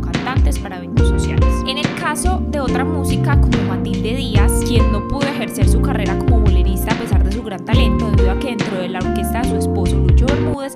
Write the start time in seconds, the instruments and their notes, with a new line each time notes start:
Already playing: tine electric piano C4 D4 F4 G#4, nylon-string guitar G#4
0.14 snare, closed hi-hat
0.36 kick, closed hi-hat
0.55 closed hi-hat
0.92 tine electric piano A#3 D4
0.97 upright bass D#2, tine electric piano F4, nylon-string guitar A#4, kick, closed hi-hat
1.03 tine electric piano F#4
1.09 tine electric piano G4
1.24 closed hi-hat
1.38 nylon-string guitar C5, kick, snare
1.42 closed hi-hat
1.83 nylon-string guitar D5, snare, closed hi-hat
2.24 upright bass D2, closed hi-hat
2.63 upright bass F2, tine electric piano C4 D4 E4
2.68 nylon-string guitar F4, tine electric piano A4, closed hi-hat
2.73 tine electric piano F4
3.09 upright bass C2, closed hi-hat
3.33 kick
3.48 upright bass G#1, tine electric piano F#3 B3 D#4
3.52 tine electric piano A#4, snare, closed hi-hat
3.94 closed hi-hat
4.33 upright bass G1, tine electric piano A#3 D4 F4, kick, closed hi-hat
4.37 nylon-string guitar A#4, tine electric piano A#4
4.62 closed hi-hat
4.76 upright bass A1, nylon-string guitar C5, kick, snare
4.80 closed hi-hat
5.21 nylon-string guitar D5, snare, closed hi-hat
5.56 tine electric piano C4 D4
5.62 upright bass A#1, tine electric piano F4, kick, closed hi-hat
5.67 tine electric piano G#4
6.06 nylon-string guitar F4, closed hi-hat
6.28 muted upright bass stroke, kick
6.46 upright bass A#1, kick, closed hi-hat
6.90 snare, closed hi-hat
7.13 kick
7.31 closed hi-hat
7.68 tine electric piano A#3 D4
7.73 upright bass D#2, tine electric piano F4, nylon-string guitar C5, kick, closed hi-hat
7.78 tine electric piano G4
7.99 closed hi-hat
8.14 kick, snare
8.18 nylon-string guitar A#4, closed hi-hat
8.59 snare, closed hi-hat
9.00 upright bass D2, nylon-string guitar F4, closed hi-hat
9.39 upright bass F2, tine electric piano C4 D4 F4
9.44 tine electric piano G4, closed hi-hat
9.51 tine electric piano A4
9.85 upright bass C2, closed hi-hat
10.09 kick
10.24 upright bass G#1, tine electric piano A#3 D#4 F#4
10.28 tine electric piano B3 A#4, snare, closed hi-hat